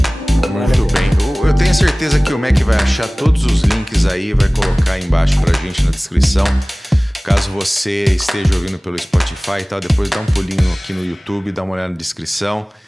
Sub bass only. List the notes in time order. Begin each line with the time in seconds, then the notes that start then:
0.28 A1
0.66 E1
0.97 E1
1.42 G1
1.81 F1
2.11 G1
2.49 C2
2.80 C2
3.26 A1
3.64 G1
3.94 A1
4.33 E1
4.63 E1
5.09 G1
5.47 F1
5.78 G1
6.16 C2
6.46 C2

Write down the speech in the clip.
Muito Vale a bem. Eu eu tenho certeza que o Mac vai achar todos os links aí, vai colocar aí embaixo pra gente na descrição. Caso você esteja ouvindo pelo Spotify e tal, depois dá um pulinho aqui no YouTube, dá uma olhada na descrição.